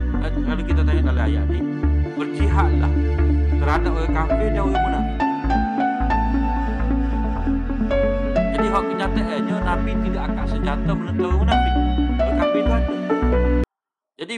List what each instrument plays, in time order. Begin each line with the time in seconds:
Already playing: fm bass B1, ambient pad F#3 B3 D4
0.14 fm bass F#1, synth arpeggio sound B3
0.36 synth arpeggio sound D4
0.48 synth arpeggio sound B3
0.70 fm bass D2, ambient pad D3 F4 A4, synth arpeggio sound D4
0.93 synth arpeggio sound F4
1.04 synth arpeggio sound D4
1.27 synth arpeggio sound D4
1.49 synth arpeggio sound F4
1.61 synth arpeggio sound D4
1.83 fm bass D2, synth arpeggio sound D4
2.06 synth arpeggio sound F4
2.17 synth arpeggio sound D4
2.39 fm bass D2, synth arpeggio sound D4
2.51 fm bass D2
2.62 synth arpeggio sound F4
2.73 synth arpeggio sound D4
2.96 synth arpeggio sound D4
3.18 fm bass D2, synth arpeggio sound F4
3.30 synth arpeggio sound D4
3.52 synth arpeggio sound D4
3.75 fm bass A1, synth arpeggio sound F4
3.86 synth arpeggio sound D4
4.09 fm bass A1, synth arpeggio sound D4
4.30 fm bass A1, ambient pad A3 B3 C#4, synth arpeggio sound C#4, felt piano E5
4.42 synth arpeggio sound A3
4.65 synth arpeggio sound C#4
4.75 felt piano F#5
4.88 synth arpeggio sound C#4
4.99 synth arpeggio sound A3
5.20 synth arpeggio sound C#4, felt piano A5
5.44 fm bass A1, synth arpeggio sound C#4
5.50 felt piano G5
5.55 synth arpeggio sound A3
5.78 synth arpeggio sound C#4, felt piano F#5
6.00 fm bass A1, synth arpeggio sound C#4
6.10 fm bass A1, synth arpeggio sound A3, felt piano A5
6.34 synth arpeggio sound C#4
6.57 synth arpeggio sound C#4
6.68 synth arpeggio sound A3
6.79 fm bass A1
6.91 synth arpeggio sound C#4
7.13 synth arpeggio sound C#4
7.24 synth arpeggio sound A3
7.36 fm bass E1
7.47 synth arpeggio sound C#4
7.70 synth arpeggio sound C#4
7.81 synth arpeggio sound A3
7.91 fm bass F#1, ambient pad F#3, felt piano C#5
8.03 synth arpeggio sound A3
8.26 synth arpeggio sound A3
8.36 synth arpeggio sound F#3, felt piano E5
8.58 synth arpeggio sound A3, felt piano A4
8.82 synth arpeggio sound A3
8.94 synth arpeggio sound F#3
9.05 fm bass F#1
9.16 synth arpeggio sound A3
9.39 synth arpeggio sound A3
9.50 synth arpeggio sound F#3
9.61 fm bass F#1
9.72 fm bass F#1, synth arpeggio sound A3
9.95 synth arpeggio sound A3
10.06 synth arpeggio sound F#3
10.29 synth arpeggio sound A3
10.40 fm bass F#1
10.51 synth arpeggio sound A3
10.63 synth arpeggio sound F#3
10.85 synth arpeggio sound E3
11.08 synth arpeggio sound F#2
11.19 synth arpeggio sound F#4
11.30 fm bass C#2
11.42 synth arpeggio sound F#3
11.52 fm bass B1, ambient pad F#3 B3 D4, synth arpeggio sound B3, felt piano F#5
11.76 synth arpeggio sound D4
11.98 synth arpeggio sound D4
12.09 synth arpeggio sound B3
12.19 felt piano E5
12.32 synth arpeggio sound D4
12.42 felt piano D5
12.54 synth arpeggio sound D4
12.66 fm bass B1, synth arpeggio sound B3
12.88 synth arpeggio sound D4
13.10 synth arpeggio sound D4, felt piano A4
13.22 fm bass B1, synth arpeggio sound B3
13.32 fm bass B1, ambient pad A3, felt piano B4
13.45 synth arpeggio sound D4